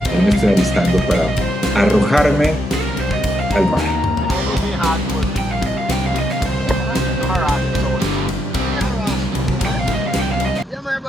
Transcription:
<<
  \new Staff \with { instrumentName = "Lead electric guitar" } { \time 4/4 \key c \minor \tempo 4 = 113 ees''16 ees''16 f''16 ees''16 ees''16 f''16 ees''16 ees''16 f''16 ees''16 c''4.~ | c''8 r8 bes'8 c''16 ees''8 f''16 bes''8 bes''4 | r2 g''16 f''16 ees''16 f''16 g''16 f''16 ees''16 f''16 | c''2. r4 |
r2 g''16 f''16 ees''16 f''16 g''16 f''16 ees''16 f''16 | }
  \new Staff \with { instrumentName = "Tonewheel organ" } { \time 4/4 \key c \minor << { d''1~ | d''2. f''4 | d''1 | ees''2. r4 |
d''1 | } \\ { <c' g'>1~ | <c' g'>2. <ees' bes'>4 | <c' g'>1~ | <c' g'>2. <g d'>4 |
c'1 | } >> }
  \new Staff \with { instrumentName = "Overdriven electric guitar" } { \clef bass \time 4/4 \key c \minor <c g c'>8 <c g>8 <c g>8 <c g>8 <c g>8 <c g>8 <c g>8 <c g>8 | <c g>8 <c g>8 <c g>8 <c g>8 <c g>8 <c g>8 <ees bes ees'>8 <ees bes>8 | <c g c'>8 <c g>8 <c g>8 <c g>8 <c g>8 <c g>8 <c g>8 <c g>8 | <c g>8 <c g>8 <c g>8 <c g>8 <c g>8 <c g>8 <g, d g>8 <g, d>8 |
<c g c'>8 <c g>8 <c g>8 <c g>8 <c g>8 <c g>8 <c g>8 <c g>8 | }
  \new Staff \with { instrumentName = "Distorted electric guitar" } { \clef bass \time 4/4 \key c \minor r1 | r1 | <c g c'>8 <c g>8 <c g>8 <c g>8 <c g>8 <c g>8 <c g>8 <c g>8 | <c g>8 <c g>8 <c g>8 <c g>8 <c g>8 <c g>8 <g, d g>8 <g, d>8 |
<c g c'>8 <c g>8 <c g>8 <c g>8 <c g>8 <c g>8 <c g>8 <c g>8 | }
  \new Staff \with { instrumentName = "Picked electric bass" } { \clef bass \time 4/4 \key c \minor c,8 c,8 c,8 c,8 bes,,4 c,4 | c,8 c,8 c,8 c,8 c,8 d,8 ees,4 | c,8 c,8 c,8 c,8 bes,,4 c,4 | c,8 c,8 c,8 c,8 c,8 c,8 g,,4 |
c,8 c,8 c,8 c,8 bes,,4 c,4 | }
  \new DrumStaff \with { instrumentName = "Drums" } \drummode { \time 4/4 <bd cymr>8 <bd cymr>8 <cymr sn>8 cymr16 bd16 <bd cymr>8 <bd cymr>8 <cymr sn>8 cymr8 | <bd cymr>8 <bd cymr>8 <cymr sn>8 cymr16 bd16 <bd cymr>8 <bd cymr>8 sn16 tommh16 toml16 tomfh16 | <cymc bd>8 <bd cymr>8 <cymr sn>8 cymr16 bd16 <bd cymr>8 <bd cymr>8 <cymr sn>8 cymr16 sn16 | <bd cymr>8 <bd cymr>8 <cymr sn>8 cymr16 bd16 <bd cymr>8 <bd cymr>8 <cymr sn>8 cymr8 |
<bd cymr>8 <bd cymr>8 <cymr sn>8 cymr16 bd16 <bd cymr>8 <bd cymr sn>8 <cymr sn>8 cymr16 sn16 | }
>>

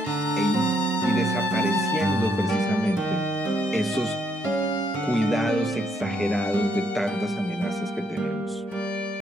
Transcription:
<<
  \new Staff \with { instrumentName = "Violin" } { \time 3/4 \key g \minor \tempo 4 = 60 bes''4 a''4. d''8 | ees''4. f''8 fis''16 ees''16 d''16 ees''16 | fis''4 g''4 r8 d''8 | }
  \new Staff \with { instrumentName = "Nylon-string guitar" } { \clef bass \time 3/4 \key g \minor d8 <fis c'>8 <fis c'>8 <fis c'>8 g,8 <g bes>8 | ees8 <g c'>8 ees8 <g des'>8 d8 <a c'>8 | g,8 <g bes>8 <g bes>8 <g bes>8 <g bes>8 <g bes>8 | }
>>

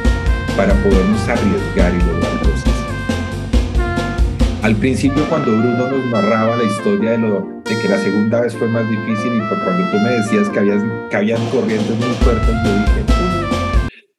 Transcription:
<<
  \new Staff \with { instrumentName = "Trumpet" } { \time 4/4 \key f \major \tempo 4 = 138 bes'8 c''4 bes'8 d''8 g'16 a'8. bes'8 | a'8. d''8. c''8 d''8 c''4 r8 | r8 f'4 r2 d''8 | e''8. f''8. c''8 e''8. d''8. c''8 |
bes'4 r8 bes'4. r8 c''8~ | c''8. d''8. e''4~ e''16 f''8. d''8 | c''8 bes'4 r2 d''8 | e''8. f''8. c''8 e''8. d''8. c''16 r16 | }
  \new Staff \with { instrumentName = "Tine electric piano" } { \time 4/4 \key f \major << { r1 | r1 | r2. <a' c''>8 <d'' f''>8~ | <d'' f''>8 r2. r8 |
r1 | r1 | r1 | r1 | } \\ { <bes d' f' bes'>8 <bes d' f' bes'>8 <bes d' f' bes'>8 <bes d' f' bes'>8 <bes d' f' bes'>8 <bes d' f' bes'>8 <bes d' f' bes'>8 <bes d' f' bes'>8 | <a c' f' a'>8 <a c' f' a'>8 <a c' f' a'>8 <a c' f' a'>8 <a c' f' g'>8 <a c' f' a'>8 <a c' f' a'>8 <a c' f' a'>8 | <bes d' f' bes'>8 <bes d' f' bes'>8 <bes d' f' bes'>8 <bes d' f' bes'>8 <a c' f' a'>8 <a c' f' a'>8 r4 | <a c' f' a'>8 <a c' f' a'>8 <a c' f' c''>8 <a c' f' a'>8 <a c' f' a'>8 <a c' f' a'>8 <a c' f' a'>8 <a c' f' a'>8 |
<bes d' f' bes'>8 <bes d' f' bes'>8 <bes d' f' g'>8 <bes d' f' bes'>8 <bes d' f' bes'>8 <bes d' f' bes'>8 <bes d' f' c''>8 <bes d' f' a'>8 | <a c' f' a'>8 <a c' f' a'>8 <a c' f' c''>8 <a c' f' a'>8 <a c' f' c''>8 <a c' f' a'>8 <a c' f' a'>8 <a c' f' g'>8 | <bes d' f' bes'>8 <bes d' f' bes'>8 <bes d' f' bes'>8 <bes d' f' bes'>8 <bes d' f' bes'>8 <bes d' f' bes'>8 <bes d' f' bes'>8 <bes d' f' bes'>8 | <a c' f' a'>8 <a c' f' a'>8 <a c' f' a'>8 <a c' f' a'>8 <a c' f' a'>8 <a c' f' c''>8 <a c' f' c''>8 <a c' f' a'>8 | } >> }
  \new Staff \with { instrumentName = "Fingered electric bass" } { \clef bass \time 4/4 \key f \major f,,8. f,,16 g,,8 f,,8. r16 f,,16 bes,,16 f,,8 g,,8 | f,,8 r16 f,,16 a,,8 c,8 a,,8 g,,8 f,,8 g,,8 | f,,8 r16 f,,16 g,,8 f,,8 f,,8 bes,,16 a,,16 f,,8 g,,8 | r1 |
r1 | r1 | r1 | f,,8 r16 f,,16 a,,8 c,8 a,,8 g,,8 f,,8 g,,8 | }
  \new DrumStaff \with { instrumentName = "Drums" } \drummode { \time 4/4 <hh bd sn>8 <hh bd>8 <hh sn>8 <hh bd>8 <hh bd sn>8 hh16 hh16 <hh sn>8 hh8 | <hh bd sn>8 <hh bd>8 <hh sn>8 <hh bd>8 <hh bd sn>16 hh16 hh16 hh16 <hh sn>8 hh8 | <hh bd sn>8 <hh bd>8 <hh sn>8 <hh bd>8 <hh bd sn>8 hh8 r8. sn16 | r4 r4 r4 r4 |
r4 r4 r4 r4 | r4 r4 r4 r4 | r4 r4 sn16 sn8 sn16 sn8 sn16 sn16 | <hh bd sn>8 <hh bd>8 <hh sn>8 <hh bd>8 <hh bd sn>8 hh8 <hh sn>8 <hh bd sn>8 | }
>>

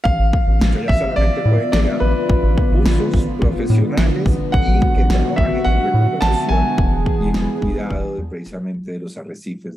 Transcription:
<<
  \new Staff \with { instrumentName = "Grand piano" } { \time 4/4 \key d \lydian \tempo 4 = 107 f''4. e''8 d''4 d''8 b'8~ | b'2.~ b'8 r8 | fis''4. e''8 fis''4 a''8 gis''8~ | gis''2. r4 | }
  \new Staff \with { instrumentName = "Analog synth pad" } { \time 4/4 \key d \lydian << { f'1~ | f'1 | fis'1 | gis'1 | } \\ { <d b>1~ | <d b>1~ | <d b>1 | <e b>1 | } >> }
  \new Staff \with { instrumentName = "Analog synth bass" } { \clef bass \time 4/4 \key d \lydian a,,16 a,,16 r16 a,,16 a,,16 r16 a,,16 r16 a,,16 r16 a,16 r16 a,,16 r16 a,,16 r16 | a,,16 a,,16 r16 a,,16 a,,16 r16 a,,16 r16 a,,16 r16 a,16 r16 a,,16 r16 a,,16 r16 | a,,16 a,,16 r16 a,,16 a,,16 r16 a,,16 r16 a,,16 r16 a,16 r16 a,,16 r16 a,,16 r16 | e,,16 e,,16 r16 e,,16 e,,16 r16 e,,16 r16 e,,16 r16 e,16 r16 e,,16 r16 e,,16 r16 | }
  \new DrumStaff \with { instrumentName = "Drums" } \drummode { \time 4/4 bd8 bd8 sn8 bd8 r4 sn4 | bd8 bd8 sn8 bd8 bd4 sn8 bd8 | bd8 bd8 sn8 bd8 r4 sn4 | bd8 bd8 sn8 bd8 bd4 sn8 bd8 | }
>>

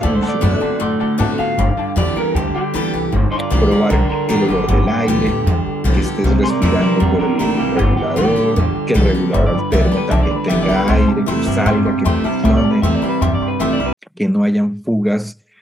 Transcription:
<<
  \new Staff \with { instrumentName = "Upright piano" } { \time 4/4 \key g \major \tempo 4 = 155 <d'' fis'' a''>8 <d'' fis'' a''>8 <d'' fis'' b''>8 <d'' fis'' a''>8 <d'' fis'' c'''>8 <d'' fis'' a''>8 <d'' fis'' a''>8 <d'' fis'' a''>8 | <d'' g'' b''>8 <d'' g'' a''>8 <d'' g'' b''>8 <d'' g'' d'''>8 <d'' g'' a''>8 <d'' g'' d'''>8 <d'' g'' b''>8 <d'' g'' b''>8 | r1 | r1 |
r1 | r1 | <d'' g'' b''>8 <d'' g'' b''>8 <d'' g'' b''>8 <d'' g'' b''>8 <d'' g'' a''>8 <d'' g'' b''>8 <d'' g'' d'''>8 <d'' g'' b''>8 | <e'' g'' c'''>8 <e'' g'' a''>8 <e'' g'' c'''>8 <e'' g'' d'''>8 <e'' g'' c'''>8 <e'' g'' c'''>8 <e'' g'' c'''>8 <e'' g'' a''>8 |
<e'' g'' b''>8 <e'' g'' a''>8 <e'' g'' c'''>8 <e'' g'' b''>8 <e'' g'' c'''>8 <e'' g'' c'''>8 <e'' g'' c'''>8 <e'' g'' b''>8 | }
  \new Staff \with { instrumentName = "Clean electric guitar" } { \time 4/4 \key g \major \tuplet 3/2 { d''8 c''8 d''8~ } d''4. r4 f''8~ | f''4 d''8 bes'8 g'8 g'4. | r8 <f' d''>8 <f' d''>8 <f' d''>8 <d' bes'>8 <d' bes'>8 <d' bes'>8 <b g'>8 | <b g'>8 <b g'>8 g'2 r4 |
r8 <bes' d''>8 <bes' d''>8 <bes' d''>8 <d' bes'>8 <d' bes'>8 <d' bes'>8 <bes g'>8 | <b g'>8 <b g'>8 g'2 r4 | \tuplet 3/2 { e''8 d''8 b'8 e''8 d''8 b'8 e''8 d''8 b'8 e''8 d''8 b'8 } | c''8 r2. r8 |
\tuplet 3/2 { e''8 d''8 b'8 e''8 d''8 b'8 e''8 d''8 b'8 e''8 d''8 b'8 } | }
  \new Staff \with { instrumentName = "Steel-string acoustic guitar" } { \time 4/4 \key g \major << { r4 <d a c' fis'>8 <c' fis'>8 r4 <d a c' fis'>8 <c' fis'>8 | r4 <d g b g'>8 <b g'>8 r4 <d g b g'>8 <b g'>8 | r4 <d g b g'>8 <b g'>8 r4 <d g b g'>8 <b g'>8 | r4 <d g b g'>8 <b g'>8 r4 <d g b g'>8 <b g'>8 |
r4 <e g c' e'>4 r4 <e g c' e'>4 | r4 <d g b g'>8 <b g'>8 r4 <d g b g'>8 <b g'>8 | r4 <d g b g'>8 <b g'>8 r4 <d g b g'>8 <b g'>8 | r4 <e g c' e'>8 <c' e'>8 r4 <e g c' e'>8 <c' e'>8 |
r4 <e g c' e'>8 <c' e'>8 r4 <e g c' e'>8 <c' e'>8 | } \\ { d2 a,2 | g,2 d2 | g,2 d2 | g,2 d2 |
c2 g,2 | g,2 d2 | g,2 d2 | c2 g,2 |
c2 g,2 | } >> }
  \new Staff \with { instrumentName = "Clean electric guitar" } { \clef bass \time 4/4 \key g \major <d a>8 <d a>8 <d b>8 <d b>8 <d a>8 <d a>8 <d b>8 <d b>8 | <g, d>8 <g, d>8 <g, e>8 <g, e>8 <g, d>8 <g, d>8 <g, e>8 <g, e>8 | <g, d>4 <g, e>8 <g, d>8 <g, d>4 <g, e>8 <g, d>8 | <g, d>4 <g, e>8 <g, d>8 <g, d>4 <g, e>8 <g, d>8 |
<c g>4 <c a>8 <c g>8 <c g>4 <c a>8 <c g>8 | <g, d>4 <g, e>8 <g, d>8 <g, d>4 <g, e>8 <g, d>8 | <g, d>4 <g, e>8 <g, d>8 <g, d>4 <g, e>8 <g, d>8 | <c g>4 <c a>8 <c g>8 <c g>4 <c a>8 <c g>8 |
<c g>4 <c a>8 <c g>8 <c g>4 <c a>8 <c g>8 | }
  \new Staff \with { instrumentName = "Upright bass" } { \clef bass \time 4/4 \key g \major d,8 r8 fis,8 r8 fis,8 a,8 a,8 r8 | g,,8 r8 e,8 r8 d,8 r8 d,8 c,8 | g,,8 r8 c,8 r8 b,,8 r8 e,,8 g,,8 | g,,8 r8 c,8 d,8 e,8 r8 b,,8 r8 |
c,8 r8 e,8 r8 e,8 r8 a,,8 c,8 | g,,8 r8 c,8 d,8 e,8 r8 b,,8 r8 | g,,8 r8 c,8 r8 b,,8 r8 e,,8 b,,8 | c,8 r8 e,8 g,8 a,8 r8 e,8 r8 |
c,8 r8 e,8 r8 e,8 r8 a,,8 c,8 | }
>>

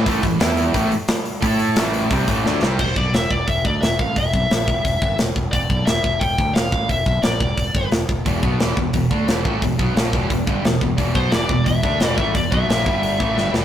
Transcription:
<<
  \new Staff \with { instrumentName = "Lead electric guitar" } { \time 4/4 \key e \minor \tempo 4 = 176 r1 | r1 | c''8 d''8 e''8 d''8 e''8 d''8 e''8 f''8 | e''2. r4 |
d''4 e''4 g''4 f''4 | e''4 d''2 r4 | r1 | r1 |
r8 c''8 d''4 e''4. e''8 | d''8 e''2. r8 | }
  \new Staff \with { instrumentName = "Overdriven electric guitar" } { \clef bass \time 4/4 \key e \minor <a, e a>8 <a, e>8 <e b e'>4 <a, e a>8 r4. | <a e' a'>4 <a, e a>4 <c g c'>8 <a, e a>8 <d a d'>8 <c g c'>8 | r1 | r1 |
r1 | r1 | r1 | r1 |
r1 | r1 | }
  \new Staff \with { instrumentName = "Distorted electric guitar" } { \clef bass \time 4/4 \key e \minor <a, e a>8 <a, e>8 <e b e'>4 <a, e a>8 r4. | <a e' a'>4 <a, e a>4 <c g c'>8 <a, e a>8 <d a d'>8 <c g c'>8 | r1 | r1 |
r1 | r1 | <e, b, e>8 <b, fis b>8 <e, b, e>8 <e, b,>8 <e, b,>8 <d a d'>8 <e, b, e>8 <a, e a>8 | <e, b,>8 <b, fis b>8 <ais, f ais>8 <e, b, e>8 <e, b,>8 <g, d g>8 <e, b,>8 <e, b,>8 |
<e, b, e>8 <b, fis b>8 <e, b, e>8 <e, b,>8 <e, b,>8 <d a d'>8 <e, b, e>8 <a, e a>8 | <e, b,>8 <b, fis b>8 <ais, f ais>8 <g, d g>4 <a, e a>8 <g, d g>8 <e, b, e>8 | }
  \new Staff \with { instrumentName = "Distorted electric guitar" } { \clef bass \time 4/4 \key e \minor <a, e a>8 <a, e>8 <e b e'>4 <a, e a>8 r4. | <a e' a'>4 <a, e a>4 <c g c'>8 <a, e a>8 <d a d'>8 <c g c'>8 | r1 | r1 |
r1 | r1 | <e, b, e>8 <b, fis b>8 <e, b, e>8 <e, b,>8 <e, b,>8 <d a d'>8 <e, b, e>8 <a, e a>8 | <e, b,>8 <b, fis b>8 <ais, f ais>8 <e, b, e>8 <e, b,>8 <g, d g>8 <e, b,>8 <e, b,>8 |
<e, b, e>8 <b, fis b>8 <e, b, e>8 <e, b,>8 <e, b,>8 <d a d'>8 <e, b, e>8 <a, e a>8 | <e, b,>8 <b, fis b>8 <ais, f ais>8 <g, d g>4 <a, e a>8 <g, d g>8 <e, b, e>8 | }
  \new Staff \with { instrumentName = "Fingered electric bass" } { \clef bass \time 4/4 \key e \minor a,,8 a,,8 e,4 a,,8 r4. | a,4 a,,4 c,8 a,,8 d,8 c,8 | e,,8 b,,8 e,,8 e,,8 e,,8 d,8 e,,8 a,,8 | e,,8 b,,8 ais,,8 e,,8 e,,8 g,,8 e,,8 e,,8 |
e,,8 b,,8 e,,8 e,,8 e,,8 d,8 e,,8 a,,8 | e,,8 b,,8 ais,,8 e,,8 e,,8 g,,8 e,,8 e,,8 | e,,8 b,,8 e,,8 e,,8 e,,8 d,8 e,,8 a,,8 | e,,8 b,,8 ais,,8 e,,8 e,,8 g,,8 e,,8 e,,8 |
e,,8 b,,8 e,,8 e,,8 e,,8 d,8 e,,8 a,,8 | e,,8 b,,8 ais,,8 g,,4 a,,8 g,,8 e,,8 | }
  \new DrumStaff \with { instrumentName = "Drums" } \drummode { \time 4/4 <hho bd>8 <hho bd>8 <hho sn>8 hho8 <hho bd>8 hho8 <hho sn>8 hho8 | <hho bd>8 hho8 <hho sn>8 hho8 <hho bd>8 <hho bd>8 sn8 sn8 | <cymc bd>8 bd8 <hho sn>8 bd8 <hho bd>8 bd8 <hho sn>8 bd8 | <hho bd>8 bd8 <hho sn>8 bd8 <hho bd>8 bd8 <hho sn>8 bd8 |
<hho bd>8 bd8 <hho sn>8 bd8 <hho bd>8 bd8 <hho sn>8 bd8 | <hho bd>8 bd8 <hho sn>8 bd8 <hho bd>8 bd8 <hho sn>8 bd8 | <hho bd>8 bd8 <hho sn>8 bd8 <hho bd>8 bd8 <hho sn>8 bd8 | <hho bd>8 bd8 <hho sn>8 bd8 <hho bd>8 bd8 <hho sn>8 bd8 |
<hho bd>8 bd8 <hho sn>8 bd8 <hho bd>8 bd8 <hho sn>8 bd8 | <hho bd>8 bd8 <hho sn>8 bd8 hho8 bd8 sn8 sn8 | }
>>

